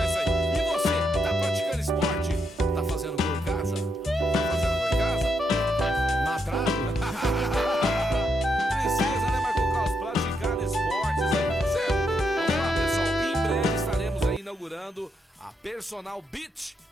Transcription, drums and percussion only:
0.27 kick medium
0.27 closed hi-hat medium
0.43 closed hi-hat soft
0.55 kick medium
0.55 closed hi-hat medium
0.84 snare loud
0.84 closed hi-hat medium
1.01 closed hi-hat soft
1.14 kick medium
1.14 closed hi-hat medium
1.43 closed hi-hat medium
1.59 closed hi-hat soft
1.72 closed hi-hat medium
2.02 snare medium
2.02 closed hi-hat medium
2.31 kick medium
2.31 open hi-hat medium
2.60 kick loud
2.60 closed hi-hat medium
2.89 kick medium
2.89 closed hi-hat medium
3.18 snare loud
3.18 closed hi-hat medium
3.35 closed hi-hat soft
3.47 kick medium
3.47 closed hi-hat soft
3.76 closed hi-hat medium
4.05 closed hi-hat medium
4.34 snare medium
4.34 closed hi-hat medium
4.50 snare soft
4.50 closed hi-hat soft
4.62 kick medium
4.62 closed hi-hat medium
4.92 kick loud
4.92 closed hi-hat medium
5.09 closed hi-hat soft
5.21 kick medium
5.21 closed hi-hat medium
5.50 snare medium
5.50 closed hi-hat medium
5.67 closed hi-hat soft
5.79 kick medium
5.79 closed hi-hat medium
6.09 closed hi-hat medium
6.26 closed hi-hat soft
6.38 closed hi-hat medium
6.67 snare medium
6.67 closed hi-hat medium
6.96 kick medium
6.96 open hi-hat medium
7.25 kick medium
7.25 closed hi-hat medium
7.53 kick medium
7.53 closed hi-hat medium
7.83 snare loud
7.83 closed hi-hat medium
7.99 closed hi-hat soft
8.12 kick medium
8.12 closed hi-hat medium
8.41 closed hi-hat medium
8.58 snare soft
8.71 closed hi-hat medium
9.00 snare loud
9.00 closed hi-hat medium
9.16 closed hi-hat soft
9.28 kick medium
9.28 open hi-hat medium
9.57 kick medium
9.57 closed hi-hat medium
9.74 closed hi-hat soft
9.86 kick medium
9.86 closed hi-hat medium
10.15 snare medium
10.15 closed hi-hat medium
10.32 closed hi-hat soft
10.44 kick medium
10.44 closed hi-hat medium
10.73 closed hi-hat medium
10.90 closed hi-hat soft
11.03 closed hi-hat medium
11.32 snare loud
11.32 closed hi-hat medium
11.61 kick medium
11.61 open hi-hat medium
11.90 kick loud
11.90 closed hi-hat medium
12.19 kick medium
12.19 closed hi-hat medium
12.48 snare medium
12.48 closed hi-hat medium
12.64 closed hi-hat soft
12.76 kick medium
12.76 closed hi-hat medium
13.05 closed hi-hat medium
13.35 closed hi-hat medium
13.64 snare medium
13.64 closed hi-hat medium
13.80 closed hi-hat soft
13.93 kick medium
13.93 closed hi-hat medium
14.22 kick loud
14.22 closed hi-hat medium

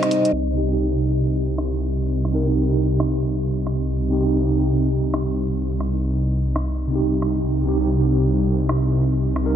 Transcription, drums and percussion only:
0.03 cross-stick medium
0.03 closed hi-hat soft
0.11 open hi-hat medium
0.25 closed hi-hat medium
1.58 cross-stick medium
2.25 cross-stick soft
3.00 cross-stick medium
3.67 cross-stick soft
5.14 cross-stick medium
5.80 cross-stick soft
6.56 cross-stick medium
7.22 cross-stick soft
8.69 cross-stick medium
9.36 cross-stick soft

